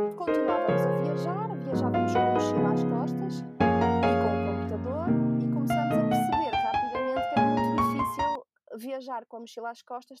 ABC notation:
X:1
M:4/4
L:1/8
Q:1/4=144
K:Db
V:1 name="Grand piano"
z [EBce] [Fcdf] [DABd]3 z2 | z [Ff] [G_ceg] [EAce]3 z2 | z [Adfa] [Bfgb] [Adfa]3 z2 | z3 f e g =a =g |
a c f a b d' c' b |]
V:2 name="Grand piano" clef=bass
z3 [D,F,c]4- [D,F,c] | [A,,G,_C]4 [D,F,C]4 | z [G,,F,B,]6- [G,,F,B,] | [C,E,B,]4 [_C,E,=A,] z3 |
z3 [B,,A,D]3 z2 |]